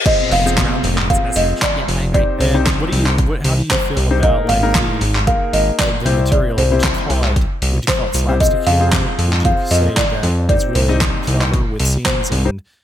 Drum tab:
CC |x---------------|----------------|----------------|----------------|
HH |x-o-x-o-x-o-x-o-|x-o-x-o-x-o-x-o-|x-o-x-o-x-o-x-o-|x-o-x-o-x-o-x-o-|
CP |----x--x----x---|----x--x----x---|----x--x----x---|----x--x----x---|
SD |----o-------o---|----o-------o---|----o-------o---|----o-------o---|
BD |o---o---o---o---|o---o---o---o---|o---o---o---o---|o---o---o---o---|

CC |----------------|----------------|
HH |x-o-x-o-x-o-x-o-|x-o-x-o-x-o-x-o-|
CP |----x--x----x---|----x--x----x---|
SD |----o-------o---|----o-------o---|
BD |o---o---o---o---|o---o---o---o---|